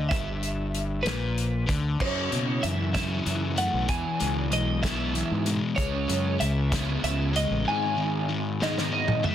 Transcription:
0.09 1.02 G1 medium
0.09 1.04 G2 loud
0.09 1.00 E5 loud
0.09 kick medium
0.09 closed hi-hat medium
0.43 closed hi-hat medium
0.74 closed hi-hat medium
1.03 1.65 A#1 medium
1.03 1.67 A#2 loud
1.03 1.71 B4 medium
1.03 closed hi-hat medium
1.07 snare loud
1.38 closed hi-hat medium
1.67 1.98 D2 medium
1.67 1.98 D3 medium
1.67 kick medium
1.67 closed hi-hat medium
2.00 3.58 F#2 medium
2.00 2.61 F#2 medium
2.00 2.28 F#2 medium
2.00 2.61 C#3 medium
2.00 2.62 F#3 medium
2.00 2.66 C#5 medium
2.00 kick medium
2.00 crash medium
2.31 2.60 B2 medium
2.31 3.87 C#3 medium
2.31 closed hi-hat medium
2.63 2.92 F#2 medium
2.63 3.19 F#2 medium
2.63 2.92 C#3 medium
2.63 3.25 E3 medium
2.63 2.93 E5 medium
2.63 closed hi-hat medium
2.94 3.56 F#2 medium
2.94 3.56 C#3 medium
2.94 3.56 F#3 medium
2.94 3.89 C#4 medium
2.94 3.58 E5 medium
2.94 kick medium
2.94 snare loud
2.94 closed hi-hat medium
3.25 3.68 F#2 medium
3.25 3.88 E3 medium
3.25 closed hi-hat medium
3.56 3.86 F#2 medium
3.56 3.86 C#3 medium
3.56 3.88 A3 medium
3.56 3.88 F#5 loud
3.56 closed hi-hat medium
3.74 3.87 B1 medium
3.88 4.50 E2 medium
3.88 4.03 E2 medium
3.88 4.50 B2 medium
3.88 4.50 E3 medium
3.88 4.53 G#5 loud
3.88 kick medium
3.88 closed hi-hat medium
4.19 4.53 C#2 medium
4.19 5.45 G#3 medium
4.19 closed hi-hat medium
4.51 5.22 B1 medium
4.51 4.80 E2 medium
4.51 4.80 B2 medium
4.51 5.13 E3 medium
4.51 4.82 D#5 medium
4.51 closed hi-hat medium
4.83 5.44 E2 medium
4.83 5.45 B2 medium
4.83 5.45 E3 medium
4.83 5.80 B3 medium
4.83 5.50 E5 medium
4.83 kick medium
4.83 snare medium
4.83 closed hi-hat medium
5.14 5.76 E3 medium
5.14 closed hi-hat medium
5.31 5.59 G#2 medium
5.46 5.75 E2 medium
5.46 5.75 B2 medium
5.46 6.08 G#3 medium
5.46 closed hi-hat medium
5.76 6.06 C#2 medium
5.76 6.38 C#3 medium
5.76 6.39 G#3 medium
5.76 6.39 C#4 loud
5.76 6.36 C#5 loud
5.76 kick medium
5.76 closed hi-hat medium
6.08 6.37 F#2 medium
6.08 7.33 G#3 medium
6.08 closed hi-hat medium
6.39 6.96 C#2 medium
6.39 7.01 C#3 medium
6.39 6.69 C#3 medium
6.39 6.69 G#3 medium
6.39 7.03 E5 medium
6.39 closed hi-hat medium
6.71 7.33 C#3 medium
6.71 7.33 G#3 medium
6.71 8.60 B3 medium
6.71 7.33 C#4 medium
6.71 kick medium
6.71 snare loud
6.71 closed hi-hat loud
7.02 7.45 C#2 loud
7.02 7.66 C#3 medium
7.02 7.36 E5 medium
7.02 closed hi-hat medium
7.33 7.63 C#3 medium
7.33 9.23 G#3 medium
7.33 7.64 G#3 medium
7.33 7.67 D#5 medium
7.33 closed hi-hat medium
7.51 7.65 A1 medium
7.65 9.23 G#2 medium
7.65 8.28 G#2 medium
7.65 8.28 D#3 loud
7.65 8.28 G#3 loud
7.65 9.21 G#5 medium
7.97 8.28 D#3 medium
8.29 8.58 G#2 medium
8.29 8.91 D#3 medium
8.29 8.58 D#3 medium
8.60 9.22 G#2 medium
8.60 9.23 D#3 loud
8.60 9.23 G#3 loud
8.60 9.34 B3 medium
8.60 8.92 D#5 medium
8.60 snare medium
8.78 snare medium
8.92 9.34 D#3 medium
8.92 9.25 D#5 medium
9.08 mid tom medium
9.23 9.34 G#2 medium
9.23 9.34 D#3 medium
9.23 9.34 G#3 medium
9.23 9.34 E5 loud
9.23 mid tom medium

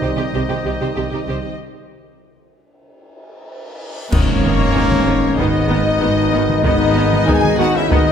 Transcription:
0.00 0.08 C2 medium
0.00 0.08 C3 medium
0.00 1.56 D#3 soft
0.00 1.60 G3 soft
0.00 1.56 C4 medium
0.00 1.59 C4 medium
0.00 1.55 D#4 medium
0.00 1.56 D#4 medium
0.00 1.59 G4 medium
0.00 0.09 G4 medium
0.00 0.08 C5 medium
0.00 1.56 D#5 medium
0.00 1.56 D#5 soft
0.17 0.24 C3 soft
0.17 0.23 G4 soft
0.17 0.24 G4 soft
0.33 0.40 C2 medium
0.33 0.40 C3 medium
0.33 0.40 G4 medium
0.33 0.40 C5 medium
0.49 0.55 C3 soft
0.49 0.55 G4 soft
0.49 0.56 G4 soft
0.65 0.72 C2 soft
0.65 0.71 C3 soft
0.65 0.72 D#4 soft
0.65 0.71 G4 soft
0.80 0.87 C3 medium
0.80 0.87 G4 soft
0.80 0.88 C5 medium
0.96 1.03 C2 soft
0.96 1.03 C3 soft
0.96 1.02 G4 soft
0.96 1.03 G4 soft
1.12 1.19 C3 soft
1.12 1.20 D#4 soft
1.12 1.19 G4 soft
1.28 1.35 C2 medium
1.28 1.35 C3 medium
1.28 1.34 G4 medium
1.28 1.36 C5 medium
1.60 reverse cymbal soft
4.12 4.68 G#1 medium
4.12 4.68 G#2 medium
4.12 8.12 B2 medium
4.12 4.21 D#3 medium
4.12 8.12 D#3 medium
4.12 8.12 G#3 medium
4.12 5.40 A#3 loud
4.12 4.21 B3 medium
4.12 5.35 C#4 loud
4.12 8.12 D#4 medium
4.12 8.12 G#4 medium
4.12 5.35 C#5 medium
4.12 8.12 D#5 medium
4.12 concert bass drum medium
4.12 taiko loud
4.12 crash medium
4.12 impact medium
4.43 4.52 D#3 medium
4.43 4.51 B3 medium
4.60 taiko mid medium
4.76 5.32 G#1 medium
4.76 5.31 G#2 medium
4.76 4.84 D#3 medium
4.76 4.84 B3 medium
4.76 taiko medium
4.92 taiko mid soft
5.06 5.14 D#3 medium
5.06 5.14 B3 medium
5.38 5.95 G#1 medium
5.38 5.95 G#2 medium
5.38 5.46 D#3 medium
5.38 5.46 B3 medium
5.38 6.64 B3 medium
5.38 6.65 D#4 medium
5.38 6.64 D#5 medium
5.38 6.63 D#5 medium
5.38 taiko medium
5.69 5.77 D#3 medium
5.69 5.78 B3 medium
6.01 6.58 G#1 medium
6.01 6.58 G#2 medium
6.01 6.09 D#3 medium
6.01 6.09 B3 medium
6.32 6.40 D#3 medium
6.32 6.41 B3 medium
6.49 taiko mid medium
6.64 7.21 G#1 medium
6.64 7.21 G#2 medium
6.64 6.72 D#3 medium
6.64 6.72 B3 medium
6.64 7.30 B3 loud
6.64 7.27 D#4 loud
6.64 7.27 D#5 medium
6.64 taiko loud
6.95 7.03 D#3 medium
6.95 7.04 B3 medium
7.13 taiko mid medium
7.27 7.84 G#1 medium
7.27 7.84 G#2 medium
7.27 7.35 D#3 medium
7.27 7.35 B3 medium
7.27 7.59 D#4 medium
7.27 7.59 G#4 loud
7.27 7.59 G#5 loud
7.27 7.60 G#5 medium
7.27 taiko medium
7.44 taiko mid soft
7.59 7.67 D#3 medium
7.59 7.67 B3 medium
7.59 7.77 D#4 medium
7.59 7.75 F#4 loud
7.59 7.76 F#5 medium
7.75 7.92 C#4 medium
7.75 7.92 E4 loud
7.75 7.91 E5 medium
7.75 7.92 E5 medium
7.91 8.12 G#1 medium
7.91 8.12 G#2 medium
7.91 7.99 D#3 medium
7.91 8.12 B3 medium
7.91 7.99 B3 medium
7.91 8.12 D#4 medium
7.91 8.12 D#5 medium
7.91 taiko medium

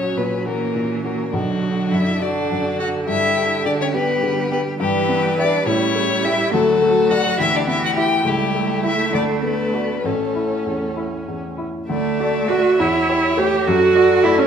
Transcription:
0.00 1.30 A#1 soft
0.00 0.47 F#3 soft
0.00 0.16 C#4 medium
0.00 1.30 C#4 medium
0.00 0.35 F#4 soft
0.00 0.19 C#5 medium
0.16 0.64 A#2 soft
0.16 0.24 B3 medium
0.16 0.47 B4 medium
0.45 1.33 E3 soft
0.45 1.03 A#3 medium
0.45 0.93 F#4 soft
0.45 1.04 A#4 medium
0.75 1.22 A#2 soft
1.05 1.35 A#3 medium
1.05 1.34 F#4 soft
1.05 1.37 A#4 medium
1.33 3.03 B1 soft
1.33 2.19 D3 medium
1.33 1.92 F#3 medium
1.33 2.21 D4 medium
1.33 1.95 F#4 medium
1.63 2.09 F#4 soft
1.91 2.38 F#2 soft
1.91 2.19 E4 medium
1.91 2.24 E5 medium
2.20 3.96 D3 medium
2.20 2.77 D4 medium
2.20 3.06 F#4 medium
2.20 2.67 F#4 medium
2.20 2.79 D5 medium
2.50 2.96 F#2 soft
2.79 2.87 F#4 medium
2.79 3.08 F#4 soft
2.79 2.88 F#5 medium
3.06 4.76 G2 medium
3.06 3.64 E4 medium
3.06 4.76 G4 medium
3.06 3.65 E5 medium
3.36 3.83 G4 soft
3.65 4.12 D3 soft
3.65 3.82 D4 medium
3.65 3.71 D5 medium
3.81 3.96 C#4 medium
3.81 3.87 C#5 medium
3.94 4.80 G3 medium
3.94 4.50 B3 medium
3.94 4.40 G4 medium
3.94 4.50 B4 medium
4.23 4.68 D3 soft
4.50 4.58 B3 medium
4.50 4.80 G4 medium
4.50 4.60 B4 medium
4.80 5.64 G2 medium
4.80 5.62 E3 medium
4.80 5.37 G3 medium
4.80 5.37 G4 loud
4.80 5.69 B4 medium
5.08 5.55 B3 medium
5.38 5.68 D4 medium
5.38 5.64 G4 medium
5.38 5.66 D5 medium
5.38 5.64 E5 medium
5.66 6.49 A2 medium
5.66 6.54 G3 medium
5.66 6.25 C#4 medium
5.66 6.51 E4 medium
5.66 6.26 C#5 loud
5.95 6.41 A3 medium
6.23 6.53 E4 medium
6.23 6.50 G4 medium
6.23 6.52 E5 medium
6.23 6.50 E5 medium
6.51 7.37 D2 medium
6.51 7.38 F#3 medium
6.51 7.11 A3 medium
6.51 7.41 F#4 medium
6.51 7.12 A4 medium
6.82 7.28 A3 medium
7.10 7.38 F#4 medium
7.10 7.36 F#4 soft
7.10 7.37 D5 medium
7.10 7.39 F#5 loud
7.38 8.23 D2 medium
7.38 8.26 E3 medium
7.38 7.44 E4 medium
7.38 8.25 G4 medium
7.38 7.58 E5 loud
7.54 7.66 D4 medium
7.54 7.69 D5 medium
7.67 8.13 B3 medium
7.67 7.81 E4 medium
7.67 7.82 E5 medium
7.81 7.96 F#4 medium
7.85 7.90 F#5 medium
7.96 8.22 E4 medium
7.96 8.04 G4 medium
7.96 8.23 E5 medium
7.96 8.29 G5 medium
8.25 9.10 C#2 medium
8.25 8.85 G3 medium
8.25 10.04 A3 medium
8.25 9.11 E4 medium
8.25 8.84 G4 medium
8.55 9.01 A3 soft
8.83 9.14 E4 medium
8.83 9.10 E4 soft
8.83 9.10 E5 soft
8.83 9.13 E5 medium
9.12 10.01 D2 medium
9.12 9.44 D4 medium
9.12 10.02 D4 medium
9.12 9.23 D5 medium
9.43 9.92 A3 soft
9.43 10.04 B3 medium
9.43 10.07 B4 medium
9.74 10.01 F#4 soft
9.74 10.01 D5 soft
10.04 11.84 A1 soft
10.04 10.94 A3 soft
10.04 11.65 C#4 soft
10.04 11.40 C#4 medium
10.04 10.97 A4 medium
10.35 10.84 E4 soft
10.65 11.15 E2 soft
10.96 11.46 E4 soft
11.28 11.77 E2 soft
11.58 11.88 E4 soft
11.89 12.18 D2 medium
11.89 12.50 A3 medium
11.89 12.75 D5 medium
11.89 13.69 E5 medium
12.20 12.46 F#4 soft
12.20 12.46 D5 soft
12.48 12.76 A3 soft
12.48 12.77 F#4 medium
12.48 12.81 F#4 medium
12.48 12.76 F#4 soft
12.48 12.76 D5 medium
12.78 13.08 E2 medium
12.78 13.40 E4 medium
12.78 13.65 C#5 medium
13.09 13.35 G4 medium
13.09 13.35 C#5 medium
13.37 13.63 A3 medium
13.37 13.64 G4 medium
13.37 13.66 G4 medium
13.37 13.69 G4 medium
13.37 13.64 C#5 medium
13.66 13.95 F#2 medium
13.66 14.25 F#4 medium
13.66 14.25 F#4 loud
13.66 14.46 A4 medium
13.66 14.46 D5 medium
13.95 14.20 F#4 medium
13.95 14.21 D5 medium
14.24 14.46 A3 medium
14.24 14.39 E4 medium
14.24 14.40 E4 loud
14.24 14.46 F#4 medium
14.24 14.46 D5 medium
14.37 14.46 C#4 medium

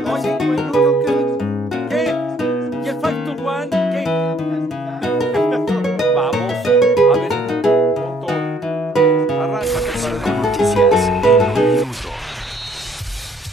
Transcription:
0.06 0.34 C#3 medium
0.06 0.23 C#4 medium
0.06 0.23 E4 medium
0.24 0.40 E4 medium
0.24 0.39 G#4 loud
0.40 0.67 D#3 medium
0.40 0.56 D#4 medium
0.40 0.57 F#4 medium
0.58 0.73 F#4 medium
0.58 0.73 A#4 medium
0.73 1.00 C#3 medium
0.73 1.05 G#4 medium
0.73 1.05 B4 loud
1.07 1.34 B2 medium
1.07 1.69 C#4 medium
1.07 1.70 G#4 medium
1.40 1.66 G#2 medium
1.71 1.99 A#2 medium
1.71 1.88 C#4 medium
1.71 1.88 F#4 medium
1.90 2.05 B3 medium
1.90 2.06 D#4 medium
2.06 2.33 C#3 medium
2.06 2.37 C#4 medium
2.06 2.37 E4 medium
2.39 2.66 B2 medium
2.39 3.02 B3 medium
2.39 3.02 D#4 medium
2.72 2.98 C#3 medium
3.04 3.31 D#3 medium
3.04 3.67 A#3 medium
3.04 3.68 C#4 medium
3.38 3.64 E3 medium
3.72 3.98 F#3 medium
3.72 5.00 C#4 medium
3.72 4.99 E4 loud
4.05 4.31 E3 medium
4.39 4.64 D#3 medium
4.71 4.97 C#3 medium
5.03 5.29 B2 medium
5.03 5.18 D#4 medium
5.03 5.19 F#4 loud
5.20 5.34 F#4 medium
5.20 5.36 A#4 medium
5.34 5.61 D#3 medium
5.34 5.65 E4 medium
5.34 5.66 G#4 medium
5.67 5.94 F#3 medium
5.67 5.83 F#4 medium
5.67 5.84 A#4 loud
5.84 6.00 A#4 medium
5.84 5.99 C#5 medium
5.99 6.26 C#3 medium
5.99 6.31 B4 medium
5.99 6.31 D#5 loud
6.33 6.59 A#2 medium
6.33 6.48 A#4 medium
6.33 6.49 C#5 loud
6.49 6.65 C#5 medium
6.49 6.64 E5 medium
6.65 6.92 B2 medium
6.65 6.81 B4 medium
6.65 6.81 D#5 loud
6.82 6.97 A#4 medium
6.82 6.96 C#5 loud
6.97 7.24 C#3 medium
6.97 7.13 G#4 medium
6.97 7.14 B4 loud
7.14 7.30 E4 medium
7.14 7.31 G#4 loud
7.30 7.57 A#2 medium
7.30 7.46 F#4 medium
7.30 7.47 A#4 loud
7.48 7.63 D#4 medium
7.48 7.63 F#4 medium
7.64 7.90 B2 medium
7.64 8.25 E4 medium
7.64 8.26 G#4 loud
7.96 8.22 C#3 medium
8.28 8.55 D#3 medium
8.28 8.92 D#4 medium
8.28 8.93 F#4 loud
8.62 8.89 E3 medium
8.95 9.22 D#3 medium
8.95 10.23 F#4 medium
8.95 10.22 B4 loud
9.29 9.55 C#3 medium
9.61 9.87 B2 medium
9.94 10.20 A#2 medium
10.25 10.52 A2 medium
10.25 10.42 C#4 medium
10.25 10.42 F#4 loud
10.43 10.58 F#4 medium
10.43 10.59 A4 loud
10.59 10.84 G#2 medium
10.59 10.74 E4 medium
10.59 10.75 G#4 medium
10.76 10.91 G#4 medium
10.76 10.91 B4 loud
10.91 11.17 F#2 medium
10.91 11.22 F#4 medium
10.91 11.22 A4 loud
11.23 11.50 A2 medium
11.23 11.39 G#4 medium
11.23 11.39 B4 loud
11.40 11.55 F#4 medium
11.40 11.56 A4 medium
11.55 11.82 B2 medium
11.55 11.84 D#4 medium
11.55 11.84 G#4 loud

